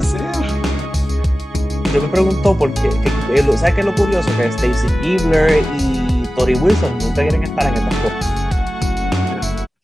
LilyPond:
<<
  \new Staff \with { instrumentName = "Analog synth pad" } { \time 4/4 \key fis \dorian \tempo 4 = 99 << { cis'''1~ | cis'''1 | <fis'' b''>1 | <fis'' cis'''>1 | } \\ { <gis' dis''>1 | <a cis''>1 | gis'1 | a1 | } >> }
  \new Staff \with { instrumentName = "Tenor saxophone" } { \time 4/4 \key fis \dorian gis'4 r2. | r8 gis'8 a'8 gis'8 a'4. a'8 | b'4 r2. | r8 gis'8 a'8 gis'8 fis'4. e'8 | }
  \new Staff \with { instrumentName = "Tine electric piano" } { \time 4/4 \key fis \dorian <cis gis cis' dis' e' gis'>2~ <cis gis cis' dis' e' gis'>8 <cis gis cis' dis' e' gis'>8 <cis gis cis' dis' e' b'>4 | <a, e a cis' e' cis''>2~ <a, e a cis' e' cis''>8 <a, e a cis' e' a'>4. | <fis gis b e' fis'>2~ <fis gis b e' fis'>8 <fis gis b e' gis'>4. | <fis a cis' e' fis'>2~ <fis a cis' e' fis'>8 <fis a cis' e' fis'>4. | }
  \new Staff \with { instrumentName = "Detuned saw bass" } { \clef bass \time 4/4 \key fis \dorian cis,16 r16 cis,16 cis,16 cis,16 r16 cis,16 cis,16 cis,16 r16 cis,16 cis,16 gis,,16 r16 cis,16 cis,16 | a,,16 r16 a,,16 a,,16 a,,16 r16 a,,16 a,,16 a,,16 r16 a,,16 a,,16 a,16 r16 a,,16 a,,16 | e,,16 r16 e,,16 e,,16 e,,16 r16 e,,16 e,,16 e,,16 r16 e,,16 e,,16 e,16 r16 e,,16 e,16 | fis,,16 r16 fis,,16 fis,,16 fis,,16 r16 fis,,16 fis,,16 fis,,16 r16 fis,,16 fis,,16 fis,16 r16 fis,,16 fis,,16 | }
  \new DrumStaff \with { instrumentName = "Drums" } \drummode { \time 4/4 <hh bd tamb>16 hh16 <hh tamb>16 <hh sn tamb>16 <hh sn tamb>16 hh16 <hho bd tamb>16 <hh tamb>16 <hh bd tamb>16 hh16 <hh bd tamb>16 <hh tamb>16 <hh sn tamb>16 hh16 <hho tamb>16 <hh tamb>16 | <hh bd tamb>16 hh16 <hh tamb>16 <hh tamb>16 <hh sn tamb>16 hh16 <hho bd tamb>16 <hh tamb>16 <hh bd tamb>16 hh16 <hh bd tamb>16 <hh tamb>16 <hh sn tamb>16 hh16 <hho tamb>16 <hh tamb>16 | <hh bd tamb>16 hh16 <hh tamb>16 <hh sn tamb>16 <hh sn tamb>16 hh16 <hho bd tamb>16 <hh tamb>16 <hh bd tamb>16 hh16 <hh bd tamb>16 <hh tamb>16 <hh sn tamb>16 hh16 <hho tamb>16 <hh tamb>16 | <hh bd tamb>16 hh16 <hh tamb>16 <hh tamb>16 <hh sn tamb>16 hh16 <hho bd tamb>16 <hh tamb>16 <hh bd tamb>16 hh16 <hh bd tamb>16 <hh tamb>16 <hh sn tamb>16 hh16 <hho tamb>16 <hh tamb>16 | }
>>